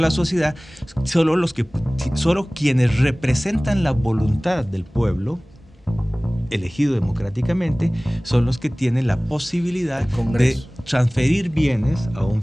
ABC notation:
X:1
M:4/4
L:1/16
Q:"Swing 16ths" 1/4=116
K:Gmix
V:1 name="Picked electric bass" clef=bass
D,,2 z4 z C,, z4 z A,,, C,, ^C,, | D,,2 z4 C,,2 z D,, z D,, C,,2 C,, z | D,,2 z4 C,,2 z4 z A,,, ^G,,, A,,, | _B,,,2 z4 A,,,2 z B,,, z B,,, A,,,2 A,,, z |
_B,,,2 z4 A,,,2 z4 z G,,, B,,, =B,,, | C,,2 z4 _B,,,2 z C,, z C,, B,,,2 B,,, z |]